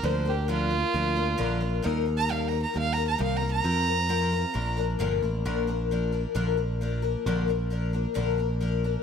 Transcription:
<<
  \new Staff \with { instrumentName = "Fiddle" } { \time 4/4 \key bes \mixolydian \tempo 4 = 133 c''8 g'8 f'2. | \tuplet 3/2 { r4 bes''8 f''8 bes''8 bes''8 f''8 bes''8 bes''8 f''8 bes''8 bes''8~ } | bes''2~ bes''8 r4. | r1 |
r1 | }
  \new Staff \with { instrumentName = "Twelve-string acoustic guitar" } { \time 4/4 \key bes \mixolydian <d f bes d' bes'>8 <bes d' bes'>8 <d f bes d' bes'>8 <bes d' bes'>8 <f bes d' bes'>8 <bes d' bes'>8 <d f bes d' bes'>8 <bes d' bes'>8 | <ees g bes ees' bes'>8 <bes ees' bes'>8 <ees g bes ees' bes'>8 <bes ees' bes'>8 <g bes ees' bes'>8 <bes ees' bes'>8 <ees g bes ees' bes'>8 <bes ees' bes'>8 | <f c' f' bes'>8 <c' f' bes'>8 <f c' f' bes'>8 <c' f' bes'>8 <f bes d' bes'>8 <f bes d' bes'>8 <bes, d f bes d' bes'>8 <f bes d' bes'>8 | <bes, d f bes d' bes'>8 <f bes d' bes'>8 <f bes d' bes'>8 <f bes d' bes'>8 <bes, d f bes d' bes'>8 <f bes d' bes'>8 <f bes d' bes'>8 <f bes d' bes'>8 |
<bes, d f bes d' bes'>8 <f bes d' bes'>8 <f bes d' bes'>8 <f bes d' bes'>8 <bes, d f bes d' bes'>8 <f bes d' bes'>8 <f bes d' bes'>8 <f bes d' bes'>8 | }
  \new Staff \with { instrumentName = "Picked electric bass" } { \clef bass \time 4/4 \key bes \mixolydian d,2 d,4 bes,,4 | ees,2 ees,4 c,4 | f,2 bes,,4 g,,8 a,,8 | bes,,2 bes,,2 |
bes,,2 bes,,2 | }
>>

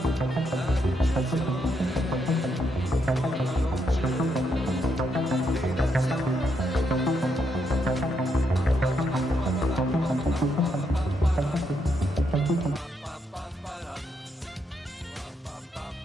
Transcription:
\new Staff \with { instrumentName = "Synth arpeggio sound" } { \clef bass \time 4/4 \key c \lydian \tempo 4 = 94 c,16 c16 e16 c16 c,16 fis,16 c,16 c16 e16 c16 c,16 fis,16 c,16 c16 e16 c16 | c,16 fis,16 c,16 c16 e16 c16 c,16 fis,16 c,16 c16 e16 c16 c,16 fis,16 c,16 c16 | e16 c16 c,16 fis,16 c,16 c16 e16 c16 c,16 fis,16 c,16 c16 e16 c16 c,16 fis,16 | c,16 c16 e16 c16 c,16 fis,16 c,16 c16 e16 c16 c,16 fis,16 c,16 c16 e16 c16 |
\key d \minor d,16 d16 f16 d16 d,16 g,16 d,16 d16 f16 d16 d,16 g,16 d,16 d16 f16 d16 | }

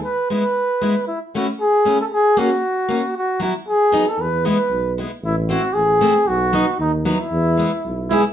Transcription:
<<
  \new Staff \with { instrumentName = "Flugelhorn" } { \time 2/4 \key e \major \tempo 4 = 115 b'8 b'4. | e'8 fis'8 gis'8. a'16 | gis'8 fis'4. | fis'8 fis'8 gis'8. a'16 |
b'8 b'4 r8 | e'8 fis'8 gis'4 | fis'4 dis'8 e'8~ | e'4. gis'8 | }
  \new Staff \with { instrumentName = "Trumpet" } { \time 2/4 \key e \major r2 | r2 | r2 | r2 |
r2 | r2 | r2 | r4. e'8 | }
  \new Staff \with { instrumentName = "Steel-string acoustic guitar" } { \time 2/4 \key e \major r8 <gis b e'>8 r8 <gis b e'>8 | r8 <a cis' e'>8 r8 <a cis' e'>8 | r8 <ais cis' fis'>8 r8 <ais cis' fis'>8 | r8 <fis b e'>8 r8 <fis b dis'>8 |
r8 <gis b e'>8 r8 <gis b e'>8 | r8 <a c' e'>8 r8 <a c' e'>8 | r8 <fis b dis'>8 r8 <fis b dis'>8 | r8 <gis b e'>8 r8 <gis b e'>8 | }
  \new Staff \with { instrumentName = "Tuba" } { \clef bass \time 2/4 \key e \major r2 | r2 | r2 | r2 |
e,4 b,,4 | a,,4 a,,4 | b,,4 dis,4 | e,4 b,,4 | }
>>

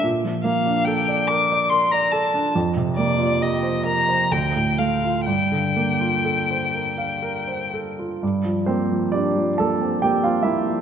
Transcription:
<<
  \new Staff \with { instrumentName = "Violin" } { \time 3/4 \key g \dorian \tempo 4 = 68 r8 f''8 g''8 d'''8 c'''16 bes''16 a''8 | r8 d''8 ees''8 bes''8 g''8 f''8 | g''2~ g''8 r8 | r2. | }
  \new Staff \with { instrumentName = "Grand piano" } { \time 3/4 \key g \dorian << { r2. | r2. | r2. | r8 <c' c''>8 <d' d''>8 <a' a''>8 <g' g''>16 <f' f''>16 <e' e''>8 | } \\ { bes,16 f16 bes16 d'16 a'16 d''16 bes'16 d''16 bes'16 d''16 a'16 d'16 | f,16 c16 bes16 f'16 g'16 c''16 bes'16 c''16 d,16 a,16 a16 f'16 | g,16 d16 bes16 f'16 a'16 c''16 bes'16 f''16 bes'16 c''16 a'16 f'16 | g,16 f16 bes16 f16 g'16 f16 bes16 c'16 bes16 c'16 bes16 f16 | } >> }
>>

